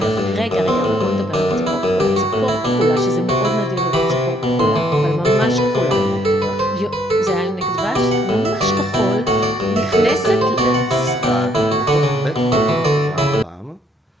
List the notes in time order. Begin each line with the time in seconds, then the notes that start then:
0.01 A2 D4
0.17 G2
0.51 F#2
0.68 E2 C4
0.84 A2
1.01 G2
1.34 F#2 D4
1.51 E2
1.67 E4
1.83 F#2
2.00 G2 G4
2.16 F#4
2.33 A2
2.48 E4
2.65 B2 D4
2.81 A4
2.97 G4
3.29 C3 F#4
3.45 E4
3.77 F#4
3.93 E3 G4 B5
4.10 C3
4.43 B2
4.59 A2 C6
4.76 E3
4.92 D3
5.25 C3 A4 A5
5.42 B2
5.58 B4
5.75 C3
5.91 G2 G4 B5
6.25 A4
6.42 B4
6.59 C5
6.93 B4
7.10 A4
7.27 G4
7.61 F#4
7.78 E4
7.95 B2 G4 G5
8.11 F#5
8.29 A2
8.45 E5
8.61 G2 F#4 D5
8.77 A5
8.94 B2 E4 G5
9.27 A2 F#4 F#5
9.43 D5
9.60 G2
9.76 E5
9.92 F#2 A4 F#5
10.09 D5
10.25 A2 G4
10.41 C5
10.58 B2 F#4 D5
10.74 F#5
10.91 C3 E4
11.07 F#5
11.23 B2 D4 G5
11.55 A2 E4
11.71 F#4
11.87 D3 D4 F#5
12.03 C#3
12.36 B2
12.52 A2 F#4 E5
12.69 E3
12.85 D3 D5
13.18 C#3 E4 E5
13.34 A2